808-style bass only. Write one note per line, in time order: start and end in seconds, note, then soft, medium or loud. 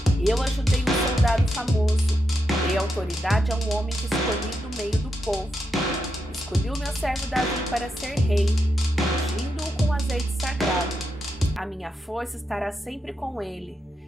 0.06 1.66 A1 medium
1.68 3.28 D2 medium
3.30 4.91 C2 medium
4.93 6.53 G1 medium
6.55 8.15 A1 medium
8.17 9.77 D2 medium
9.79 11.39 C2 medium
11.41 11.56 G1 medium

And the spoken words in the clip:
Eu ajudei um soldado famoso Dei autoridade a um homem que escolhi do meio do povo. Escolhi o meu servo Davi para ser rei, ungindo-o com azeite sagrado. A minha força estará sempre com ele.